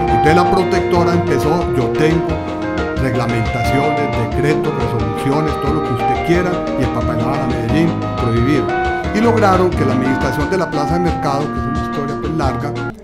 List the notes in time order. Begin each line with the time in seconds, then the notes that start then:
Already playing: C2 C3 A#3 D#4 F4 G4
0.07 D#4 A#4 C5 D#5 G5, kick, cross-stick, ride
0.26 G2, kick, ride
0.43 A#3 D#4 G4 A#4 C5 D#5, cross-stick
0.58 D#4 A#4 C5 D#5 F5, ride
0.75 A#4 C5 D#5, kick, cross-stick, ride
0.94 G2 C3 A#3 D#4 G4 A#4 C5 D#5, kick, ride
1.11 G2 A#4 C5 D#5, cross-stick
1.27 A#3 D#4 G4 A#4 C5 D#5, ride
1.42 D#4 A#4 C5 D#5, kick, cross-stick, ride
1.61 C2 G2, kick, ride
1.80 A#3 D#4 G4, cross-stick
1.94 D#4 A#4 C5 D#5, ride
2.10 A#4 C5 D#5, kick, cross-stick, ride
2.28 F2 F3 C4 D#4 G#4 C5 F5, kick, ride
2.47 cross-stick
2.61 C4 D#4 G#4 C5 F5, ride
2.77 D#4 G#4 A#4 C5 F5, kick, cross-stick, ride
2.96 C2 C3 C4 D#4 G#4 C5, kick, ride
3.14 G#4 C5 F5, cross-stick
3.29 C4 D#4 G#4 C5 F5, ride
3.45 G#4 C5 F5, kick, cross-stick, ride
3.64 A#1 A#2 F3 G#3 D4 G#4 A#4 D5 F5, kick, ride
3.80 F2 A#4 D5 F5, cross-stick
3.97 F3 G#3 D4 G#4 A#4 D5 F5, ride
4.12 G#4 A#4 D5 F5, kick, cross-stick, ride
4.31 D2 F2 F4, kick, ride
4.49 F3 G#3 D4, cross-stick
4.63 G#4 A#4 D5 F5, ride
4.79 A#4 D5 F5, kick, cross-stick, ride
4.99 D#2 D#3 A#3 D4 G4 D5 D#5, kick, ride
5.17 cross-stick
5.31 A#3 D4 G4 D5 D#5, ride
5.47 D4 G4 D5 D#5, kick, cross-stick, ride
5.66 A#1 A#2 A#3 D4 G4, kick, ride
5.84 G4 D5 D#5, cross-stick
5.99 A#3 D4 G4 D5 D#5 G5, ride
6.15 G4 D5 D#5 F5, kick, cross-stick, ride
6.33 D#2 D#3 A#3 C#4 D#4 G4 C#5 D#5, kick, ride
6.51 A#1 G4 C#5 D#5, cross-stick
6.65 A#3 C#4 D#4 G4 C#5 D#5, ride
6.82 D#4 G4 C#5 D#5, kick, cross-stick, ride
7.01 D#2 A#2, kick, ride
7.19 A#3 C#4 G4, cross-stick
7.32 D#4 G4 C#5 D#5, ride
7.49 G4 C#5 D#5, kick, cross-stick, ride
7.68 G#1 G#2 F#3 B3 D#4 F#4 G#4 B4 D#5, kick, ride
7.86 cross-stick
8.01 F#3 B3 D#4 F#4 G#4 B4 D#5, ride
8.17 F#4 G#4 B4 D#5, kick, cross-stick, ride
8.36 C2 D#3 F#3 B3 D#4 F4, kick, ride
8.54 G#4 B4 D#5, cross-stick
8.69 F#3 B3 D#4 F#4 G#4 B4 D#5 F#5, ride
8.84 G#4 B4 D#5, kick, cross-stick, ride
9.03 C#2 C#3 F3 B3 D#4 F4 B4 C#5 F5, kick, ride
9.21 G#1 B4 C#5 F5, cross-stick
9.36 F3 B3 D#4 F4 B4 C#5 F5, ride
9.52 F4 B4 C#5 F5, kick, cross-stick, ride
9.70 G#1 G#2 A#3 D#4, kick, ride
9.90 F3 B3 D#4, cross-stick
10.04 D4 F4 B4 C#5 F5, ride
10.20 B4 C#5 F5, kick, cross-stick, ride
10.39 D#2 D#3 G3 C4 F4, kick, cross-stick, closed hi-hat
10.72 G3 C4 F4, cross-stick, closed hi-hat
10.86 A#1, kick, closed hi-hat
11.07 D#2 A#2, kick, cross-stick, closed hi-hat
11.25 G3 C4 F4, closed hi-hat
11.40 A#3, cross-stick, closed hi-hat
11.56 kick, closed hi-hat
11.75 A#1 D#3 G3 C4 F4, kick, closed hi-hat
11.92 cross-stick, closed hi-hat
12.08 G3 C4 F4, closed hi-hat
12.21 A#1, kick, cross-stick
12.42 D#2 A#2 A#3, kick, closed hi-hat
12.60 G3 C4 F4, closed hi-hat
12.75 C#4, cross-stick, closed hi-hat